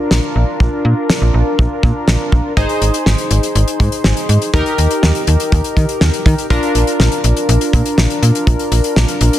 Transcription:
0.00 2.53 D4 medium
0.00 2.53 F4 medium
0.00 2.53 A#4 medium
0.11 0.20 A#1 loud
0.11 snare loud
0.36 0.44 A#1 medium
0.60 0.69 A#1 medium
0.60 kick loud
0.85 0.94 A#2 loud
1.10 snare loud
1.22 1.31 A#1 medium
1.34 1.43 A#1 loud
1.59 1.68 A#1 loud
1.59 kick medium
1.83 1.92 A#2 loud
1.83 kick medium
2.08 2.17 A#1 loud
2.08 snare loud
2.32 2.41 A#1 medium
2.32 kick medium
2.57 2.66 G#1 loud
2.57 4.50 D#4 medium
2.57 4.50 G#4 medium
2.57 4.50 C5 medium
2.57 kick loud
2.57 closed hi-hat medium
2.69 closed hi-hat soft
2.82 2.90 G#1 medium
2.82 closed hi-hat medium
2.94 closed hi-hat medium
3.06 3.15 G#1 loud
3.06 snare loud
3.18 closed hi-hat soft
3.31 3.40 G#1 loud
3.31 closed hi-hat medium
3.43 closed hi-hat medium
3.55 3.64 G#1 loud
3.55 closed hi-hat medium
3.68 closed hi-hat soft
3.80 3.89 G#2 loud
3.80 kick loud
3.80 closed hi-hat medium
3.92 closed hi-hat medium
4.04 4.13 G#1 loud
4.04 snare loud
4.17 closed hi-hat soft
4.29 4.38 G#2 loud
4.29 closed hi-hat medium
4.42 closed hi-hat soft
4.54 4.63 D#2 loud
4.54 6.46 D#4 medium
4.54 6.46 G4 medium
4.54 6.46 A#4 medium
4.54 kick loud
4.54 closed hi-hat medium
4.66 closed hi-hat soft
4.78 4.87 D#2 loud
4.78 closed hi-hat medium
4.91 closed hi-hat soft
5.03 5.12 D#2 loud
5.03 snare loud
5.15 closed hi-hat soft
5.27 5.36 D#2 loud
5.27 closed hi-hat medium
5.40 closed hi-hat medium
5.52 5.61 D#2 loud
5.52 kick medium
5.52 closed hi-hat medium
5.64 closed hi-hat soft
5.77 5.85 D#3 loud
5.77 kick loud
5.77 closed hi-hat medium
5.89 closed hi-hat medium
6.01 6.10 D#2 loud
6.01 snare loud
6.13 closed hi-hat soft
6.26 6.35 D#3 loud
6.26 kick medium
6.26 closed hi-hat medium
6.38 closed hi-hat soft
6.50 6.59 A#1 loud
6.50 9.39 D4 medium
6.50 9.39 F4 medium
6.50 9.39 A#4 medium
6.50 kick loud
6.50 closed hi-hat medium
6.63 closed hi-hat soft
6.75 6.84 A#1 medium
6.75 closed hi-hat medium
6.87 closed hi-hat medium
7.00 7.08 A#1 loud
7.00 snare loud
7.12 closed hi-hat medium
7.24 7.33 A#1 loud
7.24 closed hi-hat medium
7.37 closed hi-hat medium
7.49 7.58 A#1 loud
7.49 closed hi-hat medium
7.61 closed hi-hat medium
7.73 7.82 A#2 loud
7.73 kick loud
7.73 closed hi-hat medium
7.86 closed hi-hat medium
7.98 8.07 A#1 loud
7.98 snare loud
8.10 closed hi-hat soft
8.22 8.31 A#2 medium
8.22 closed hi-hat medium
8.35 closed hi-hat soft
8.47 8.56 A#1 loud
8.47 kick loud
8.47 closed hi-hat medium
8.59 closed hi-hat soft
8.72 8.81 A#1 medium
8.72 closed hi-hat medium
8.84 closed hi-hat medium
8.96 9.05 A#1 loud
8.96 snare loud
9.08 closed hi-hat medium
9.21 9.30 A#1 loud
9.21 closed hi-hat medium
9.33 closed hi-hat medium

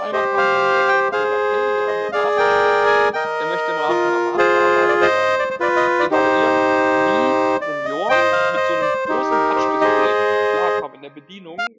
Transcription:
0.00 0.11 D5 medium
0.13 1.09 G4 medium
0.13 0.35 C5 medium
0.13 0.24 D#5 medium
0.37 1.08 C5 medium
0.37 0.89 F5 medium
0.89 1.00 G5 medium
1.12 2.08 G#4 medium
1.12 2.08 C5 medium
1.12 1.23 F5 medium
1.88 2.11 D#5 medium
2.12 3.08 G#4 medium
2.12 2.38 D5 medium
2.12 2.23 F5 medium
2.37 3.09 A#4 medium
2.37 3.08 D5 medium
2.37 2.83 G5 medium
2.87 3.10 G#5 loud
3.13 3.88 A#4 medium
3.13 4.08 D#5 medium
3.13 3.24 G5 medium
3.89 4.36 F4 medium
3.89 4.34 A#4 medium
4.37 5.07 F4 medium
4.37 5.07 G#4 medium
4.37 4.84 C5 medium
4.89 4.93 D5 medium
5.01 5.49 C5 medium
5.01 5.35 D#5 loud
5.39 5.44 D5 medium
5.51 5.55 C5 medium
5.60 6.06 F4 medium
5.60 6.06 B4 medium
5.60 5.68 D5 medium
5.76 5.87 D#5 medium
6.00 6.05 D5 medium
6.11 7.56 D#4 medium
6.11 7.56 G4 medium
6.11 7.57 C5 medium
7.61 7.86 D5 medium
7.85 8.08 D#5 medium
8.09 9.04 C5 medium
8.09 8.55 D#5 medium
8.09 8.20 G5 loud
8.32 8.57 F5 medium
8.57 8.81 D#5 medium
8.82 8.94 D5 medium
9.06 10.04 D#4 medium
9.06 9.18 C5 medium
9.10 10.05 G4 medium
9.31 9.58 A#4 medium
9.56 9.68 C5 medium
9.81 10.79 G#4 soft
9.81 10.79 C5 medium
9.81 10.77 D#5 medium
11.58 11.67 F5 medium

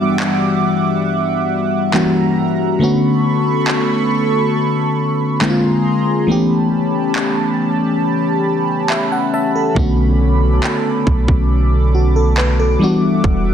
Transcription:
0.00 1.89 E3 medium
0.00 1.89 G3 medium
0.00 1.90 G3 medium
0.00 1.90 B3 medium
0.00 1.90 D4 medium
0.00 1.91 F#4 medium
0.00 2.76 E5 medium
0.00 2.76 F#5 medium
0.00 1.90 D6 medium
0.20 clap loud
1.93 2.80 E3 medium
1.93 2.80 G3 medium
1.93 2.81 G3 medium
1.93 2.81 A#3 medium
1.93 2.81 C#4 medium
1.93 2.81 F#4 medium
1.93 2.79 A#5 medium
1.93 clap loud
2.79 5.37 D3 medium
2.79 5.37 A3 medium
2.79 5.38 B3 medium
2.79 5.38 C#4 medium
2.79 5.39 A4 medium
2.79 5.39 B5 medium
2.79 5.39 C#6 medium
2.84 5.39 F#4 medium
3.68 clap loud
5.41 6.28 D3 medium
5.41 6.28 G#3 medium
5.41 6.29 A#3 medium
5.41 6.29 C4 medium
5.41 5.49 E4 medium
5.41 6.27 G#4 medium
5.41 6.27 A#5 medium
5.41 6.27 C6 medium
5.41 clap loud
5.50 6.33 F4 medium
6.27 8.41 E3 medium
6.27 8.42 A3 medium
6.27 8.42 B3 medium
6.27 12.77 C#4 medium
6.27 8.43 C#4 medium
6.27 9.73 G4 medium
6.27 9.73 A5 medium
6.27 12.77 B5 medium
6.31 8.43 G4 medium
7.16 clap loud
8.90 9.30 E5 medium
8.90 clap loud
9.12 9.32 F#5 medium
9.34 9.54 E5 medium
9.34 9.74 A5 medium
9.56 9.96 A4 medium
9.75 10.60 B1 loud
9.75 12.76 D3 medium
9.75 12.76 A3 medium
9.75 12.77 B3 medium
9.75 12.77 C#4 medium
9.75 12.78 A4 medium
9.75 13.54 D6 loud
9.75 kick loud
9.79 11.91 F#4 medium
10.64 clap loud
11.07 11.28 B1 loud
11.07 kick medium
11.28 12.76 B1 medium
11.28 kick loud
11.95 12.15 F#4 medium
12.16 12.36 A4 medium
12.38 12.58 B4 medium
12.38 clap medium
12.60 13.00 A4 medium
12.79 13.54 E3 medium
12.79 13.54 G3 medium
12.79 13.54 B3 medium
12.79 13.54 D4 medium
12.79 13.54 E5 medium
12.79 13.54 F#5 medium
12.84 13.54 F#4 medium
13.24 13.54 E1 loud
13.24 kick loud

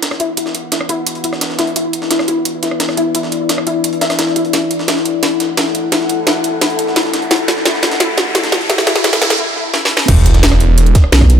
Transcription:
0.00 9.35 E4 medium
0.00 4.49 B4 medium
0.00 1.75 F#5 medium
0.00 snare loud
0.00 closed hi-hat medium
0.00 closed hi-hat loud
0.11 cross-stick soft
0.11 snare soft
0.20 0.27 E4 loud
0.20 closed hi-hat medium
0.37 0.42 E4 medium
0.37 closed hi-hat medium
0.46 snare soft
0.55 closed hi-hat medium
0.72 0.83 E4 medium
0.72 snare loud
0.72 closed hi-hat medium
0.81 cross-stick medium
0.89 1.00 E4 loud
0.89 closed hi-hat medium
1.07 closed hi-hat medium
1.15 closed hi-hat soft
1.24 1.28 E4 medium
1.24 closed hi-hat medium
1.33 cross-stick soft
1.33 snare soft
1.41 snare loud
1.41 closed hi-hat medium
1.50 snare soft
1.59 1.66 E4 loud
1.59 snare loud
1.59 closed hi-hat medium
1.67 closed hi-hat soft
1.76 1.80 E4 medium
1.76 4.52 D5 medium
1.76 closed hi-hat medium
1.93 closed hi-hat medium
2.02 snare medium
2.11 2.21 E4 medium
2.11 snare loud
2.11 closed hi-hat medium
2.19 cross-stick medium
2.19 snare medium
2.28 2.39 E4 loud
2.28 closed hi-hat medium
2.45 closed hi-hat medium
2.63 2.67 E4 medium
2.63 snare soft
2.63 closed hi-hat medium
2.71 cross-stick soft
2.80 snare loud
2.80 closed hi-hat medium
2.89 cross-stick soft
2.89 snare soft
2.97 3.05 E4 loud
2.97 closed hi-hat medium
3.15 3.19 E4 medium
3.15 closed hi-hat medium
3.23 snare soft
3.32 closed hi-hat medium
3.49 3.60 E4 medium
3.49 snare loud
3.49 closed hi-hat medium
3.58 cross-stick medium
3.67 3.78 E4 loud
3.67 closed hi-hat medium
3.84 closed hi-hat medium
3.93 closed hi-hat soft
4.01 4.12 E5 loud
4.01 snare loud
4.01 closed hi-hat medium
4.10 cross-stick soft
4.10 snare loud
4.10 closed hi-hat medium
4.19 4.30 E4 medium
4.19 snare loud
4.19 closed hi-hat medium
4.27 snare soft
4.36 4.43 E4 loud
4.36 closed hi-hat medium
4.45 closed hi-hat soft
4.53 4.58 E4 medium
4.53 9.35 A4 medium
4.53 7.30 F#5 medium
4.53 snare soft
4.53 closed hi-hat medium
4.53 riser medium
4.71 closed hi-hat medium
4.79 snare medium
4.88 4.99 E4 medium
4.88 snare medium
4.88 snare loud
4.88 closed hi-hat medium
4.97 snare medium
5.05 closed hi-hat medium
5.23 5.27 E4 medium
5.23 snare medium
5.23 closed hi-hat medium
5.40 snare soft
5.40 closed hi-hat medium
5.57 5.68 E4 medium
5.57 snare loud
5.57 snare medium
5.57 closed hi-hat medium
5.66 snare soft
5.75 closed hi-hat medium
5.92 5.96 E4 medium
5.92 snare medium
5.92 closed hi-hat medium
6.01 snare soft
6.09 closed hi-hat medium
6.27 6.38 E4 medium
6.27 snare loud
6.27 snare medium
6.27 closed hi-hat medium
6.44 closed hi-hat medium
6.61 6.66 E4 medium
6.61 snare medium
6.61 closed hi-hat medium
6.70 closed hi-hat soft
6.79 closed hi-hat medium
6.87 snare soft
6.96 7.07 E4 medium
6.96 snare loud
6.96 snare medium
6.96 closed hi-hat medium
6.96 closed hi-hat loud
7.05 snare soft
7.13 snare loud
7.13 closed hi-hat medium
7.22 closed hi-hat soft
7.31 7.35 E4 medium
7.31 9.39 A5 medium
7.31 snare medium
7.31 closed hi-hat medium
7.31 closed hi-hat loud
7.48 snare medium
7.48 closed hi-hat medium
7.57 snare medium
7.65 7.70 E4 medium
7.65 snare loud
7.65 snare medium
7.65 closed hi-hat medium
7.65 closed hi-hat loud
7.74 snare medium
7.83 snare loud
7.83 snare medium
7.83 closed hi-hat medium
7.92 snare loud
7.92 closed hi-hat medium
8.00 8.05 E4 medium
8.00 snare medium
8.00 closed hi-hat medium
8.00 closed hi-hat loud
8.18 snare loud
8.18 snare medium
8.18 closed hi-hat medium
8.35 8.39 E4 medium
8.35 snare medium
8.35 closed hi-hat medium
8.35 closed hi-hat loud
8.44 snare loud
8.44 closed hi-hat medium
8.52 snare medium
8.52 closed hi-hat medium
8.61 closed hi-hat medium
8.70 8.74 E4 medium
8.70 snare loud
8.70 closed hi-hat loud
8.70 closed hi-hat medium
8.78 snare soft
8.78 snare medium
8.87 8.91 E4 medium
8.87 snare loud
8.87 closed hi-hat medium
8.96 snare medium
9.04 9.09 E4 medium
9.04 snare loud
9.04 closed hi-hat medium
9.04 closed hi-hat loud
9.13 snare medium
9.22 9.26 E4 medium
9.22 snare loud
9.22 closed hi-hat medium
9.30 snare medium
9.30 snare loud
9.30 closed hi-hat medium
9.39 9.43 E4 medium
9.56 9.61 E4 medium
9.74 9.78 E4 medium
9.74 snare medium
9.85 snare medium
9.91 9.95 E4 medium
9.97 snare loud
10.08 10.42 E1 loud
10.08 11.39 E4 medium
10.08 11.39 B4 medium
10.08 11.39 F#5 medium
10.08 kick loud
10.08 closed hi-hat medium
10.08 closed hi-hat loud
10.08 crash loud
10.08 sub drop medium
10.26 closed hi-hat medium
10.34 snare medium
10.34 closed hi-hat soft
10.43 10.94 E1 loud
10.43 snare loud
10.43 closed hi-hat loud
10.43 closed hi-hat medium
10.52 cross-stick medium
10.52 snare medium
10.60 closed hi-hat medium
10.78 closed hi-hat medium
10.78 closed hi-hat loud
10.86 closed hi-hat soft
10.95 kick loud
10.95 snare soft
10.95 closed hi-hat medium
11.04 cross-stick soft
11.12 11.39 B1 loud
11.12 snare loud
11.12 closed hi-hat medium
11.12 closed hi-hat loud
11.21 kick medium
11.21 cross-stick medium
11.21 snare soft
11.30 closed hi-hat medium

